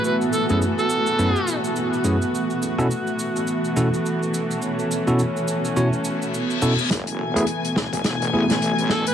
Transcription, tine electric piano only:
X:1
M:4/4
L:1/16
Q:"Swing 16ths" 1/4=105
K:F#m
V:1 name="Tine electric piano"
z3 [F,,A,B,CEG] z4 [F,,A,B,CEB] z4 z [F,,A,B,CEG] z | z3 [B,,CEFA] z6 [B,,CEFA] z4 z | z3 [B,,CEFA] z4 [B,,CEFc] z4 z [B,,CEFA] z | z3 [A,B,EG] z6 [A,B,EG] z4 z |]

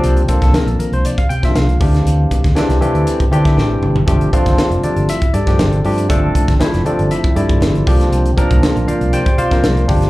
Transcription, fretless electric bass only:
X:1
M:4/4
L:1/16
Q:1/4=119
K:Gdor
V:1 name="Fretless electric bass" clef=bass
C,,2 z C,, z B,,, z C,, z2 C,2 C,,2 D,,2 | D,,2 z D,, z C,, z D,, z2 D,2 A,,,2 G,,,2 | G,,,2 z G,,, z F,,, z G,,, z2 G,,2 G,,,2 G,,2 | G,,,2 z G,,, z F,,, z G,,, z2 G,,2 G,,,2 C,,2 |
C,,2 z C,, z B,,, z C,, z2 C,2 C,,2 G,,,2 |]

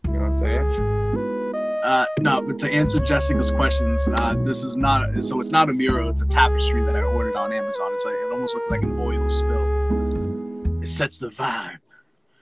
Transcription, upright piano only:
X:1
M:4/4
L:1/8
Q:"Swing 16ths" 1/4=82
K:C#dor
V:1 name="Upright piano"
z3 [G,B,DEF] z2 [G,B,DEG]2- | [G,B,DEG] [G,B,DEG] z [G,B,DEF]3 [G,B,DEFG]2 | z8 | [G,B,DEF]3 [G,B,DEG]3 z2 |]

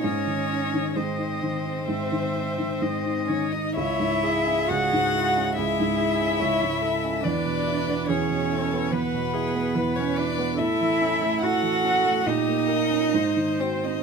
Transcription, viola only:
X:1
M:4/4
L:1/8
Q:1/4=70
K:C#m
V:1 name="Viola"
d2 d2 e2 d2 | c G3 G2 c A | B2 G A B G B2 | A2 A2 =G ^A ^B2 |]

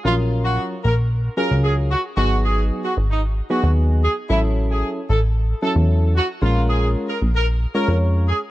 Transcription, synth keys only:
X:1
M:4/4
L:1/8
Q:1/4=113
K:G#dor
V:1 name="Synth keys"
[F,CEA]3 z2 [F,CEG]2 z | [F,B,DG]3 z2 [F,B,DG]2 z | [F,C=E=A]3 z2 [F,CEA]2 z | [G,CEA]3 z2 [G,CEc]2 z |]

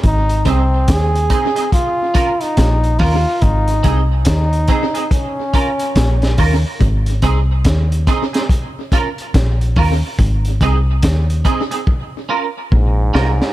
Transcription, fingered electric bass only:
X:1
M:4/4
L:1/16
Q:"Swing 16ths" 1/4=71
K:Ab
V:1 name="Fingered electric bass" clef=bass
A,,,2 C,,2 E,,2 z6 B,,,2 E,, z | A,,,2 C,,2 E,,2 z6 B,,,2 E,, z | A,,,2 C,,2 E,,2 z6 B,,,2 E,, z | A,,,2 C,,2 E,,2 z6 B,,,2 C,, z |]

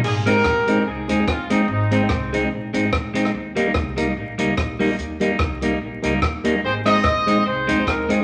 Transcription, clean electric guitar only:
X:1
M:4/4
L:1/8
Q:"Swing" 1/4=146
K:Ab
V:1 name="Clean electric guitar"
z [A,CE] z [A,CE] z [A,CE] z [A,CE] | z [A,CE] z [A,CE] z [A,CE] z [A,CE] | z [G,B,E] z [G,B,E] z [G,B,E] z [G,B,E] | z [G,B,E] z [G,B,E] z [G,B,E] z [G,B,E] |
z [A,CE] z [A,CE] z [A,CE] z [A,CE] |]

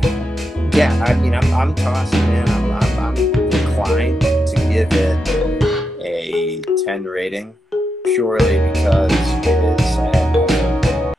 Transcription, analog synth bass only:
X:1
M:4/4
L:1/16
Q:1/4=86
K:D#phr
V:1 name="Analog synth bass" clef=bass
C,,3 D,, E,,2 E,,2 E,,2 F,,2 E,,2 A,,,2 | B,,,3 C,, D,,2 D,,2 D,,2 E,,2 D,,2 F,,,2 | z16 | D,,2 D,,2 A,,,2 D,,2 A,,,2 D,,2 A,,,2 C,,2 |]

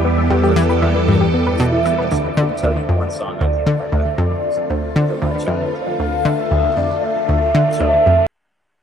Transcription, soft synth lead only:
X:1
M:4/4
L:1/8
Q:1/4=116
K:Ddor
V:1 name="Soft synth lead"
z6 e2 | d2 c d4 e | d2 c2 B2 f2 | e2 d e3 e2 |]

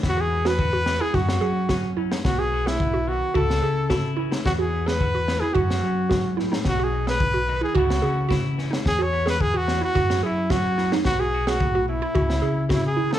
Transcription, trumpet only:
X:1
M:4/4
L:1/16
Q:1/4=109
K:E
V:1 name="Trumpet"
F G2 B4 G F6 z2 | F G2 E3 F2 A6 z2 | F G2 B4 G F6 z2 | F G2 B4 G F6 z2 |
G c2 B G F2 F3 E2 F3 z | F G2 F3 E6 E G2 A |]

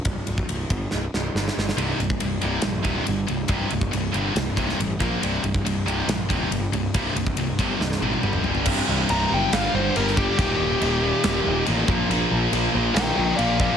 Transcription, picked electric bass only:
X:1
M:4/4
L:1/8
Q:1/4=139
K:Cm
V:1 name="Picked electric bass" clef=bass
C,,, C,,, C,,, G,,, C,,, C,,, G,,, G,,, | C,,, C,,, C,,, C,,, B,,, E,,, G,,, C,,, | C,,, C,,, C,,, G,,, C,,, C,,, =A,,, B,,, | C,,, C,,, C,,, C,,, B,,, E,,, G,,, C,,, |
C,,, C,,, C,,, G,,, C,,, A,,, G,,, G,,, | C,,, C,,, C,,, ^F,,, G,,, G,,, G,,,2 | E,,, E,,, E,,,2 E,,, E,,, =A,,, B,,, | B,,, B,,, B,,, B,,, B,,, B,,, B,,,2 |]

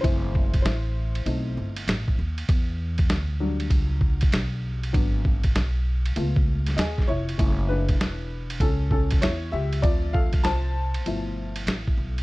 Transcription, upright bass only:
X:1
M:4/4
L:1/8
Q:"Swing 16ths" 1/4=98
K:F#phr
V:1 name="Upright bass" clef=bass
F,,,2 A,,,2 B,,, G,,, A,,, ^D,, | E,,2 D,,2 C,,2 B,,,2 | ^G,,,2 B,,,2 C,,2 ^D,, ^E,,, | F,,,2 E,,,2 C,,2 E,, C,, |
D,,2 =C,,2 G,,,2 A,,, B,,, |]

